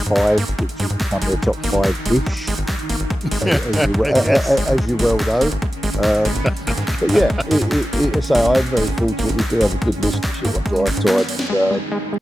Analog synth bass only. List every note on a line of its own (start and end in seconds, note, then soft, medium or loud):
0.06 0.12 G#2 medium
0.38 0.44 G#2 loud
0.48 0.54 G#1 medium
0.80 0.86 G#2 medium
0.90 0.96 G#2 medium
1.22 1.28 G#1 medium
1.32 1.38 G#1 medium
1.64 1.70 G#1 medium
1.74 1.80 G#1 medium
2.06 2.12 D#1 medium
2.16 2.22 G#1 medium
2.47 2.54 G#1 loud
2.58 2.64 G#1 medium
2.89 2.95 G#1 medium
3.00 3.06 G#1 medium
3.31 3.37 G#1 medium
3.42 3.48 G#2 medium
3.73 3.79 G#2 medium
3.84 3.90 G#1 medium
4.15 4.21 G#2 loud
4.26 4.32 G#2 medium
4.57 4.63 G#1 medium
4.68 4.74 G#1 medium
4.99 5.05 G#1 medium
5.10 5.16 G#1 medium
5.41 5.47 D#1 medium
5.52 5.58 G#1 medium
5.83 5.89 G#1 medium
5.94 6.00 G#1 medium
6.25 6.31 G#1 medium
6.36 6.42 G#1 medium
6.67 6.73 G#1 medium
6.78 6.84 G#2 medium
7.09 7.15 G#2 loud
7.19 7.26 G#1 medium
7.51 7.57 G#2 loud
7.61 7.67 G#2 medium
7.93 7.99 G#1 medium
8.03 8.09 G#1 medium
8.35 8.41 G#1 medium
8.45 8.51 G#1 medium
8.77 8.83 D#1 loud
8.87 8.93 G#1 medium
9.19 9.25 G#1 loud
9.29 9.35 G#1 medium
9.61 9.67 G#1 loud
9.71 9.77 G#1 medium
10.03 10.09 G#1 medium
10.13 10.19 G#2 medium
10.45 10.51 G#2 medium
10.55 10.61 G#1 medium
10.87 10.93 G#1 loud
10.97 11.03 G#2 medium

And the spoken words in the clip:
five, which has become their top five ish, as, as Yes. as, as you well know. Um, but yeah, it, it, it, I say I'm very fortunate. We do have a good listenership on Drive Time, and um,